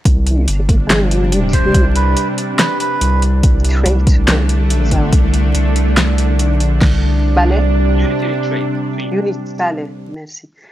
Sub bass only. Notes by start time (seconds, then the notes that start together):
0.05 C2
0.48 G1
1.74 C2
3.01 C2
3.44 C2
3.86 C2
5.13 C2
5.55 C2
6.43 B1
6.68 A#1
6.82 C2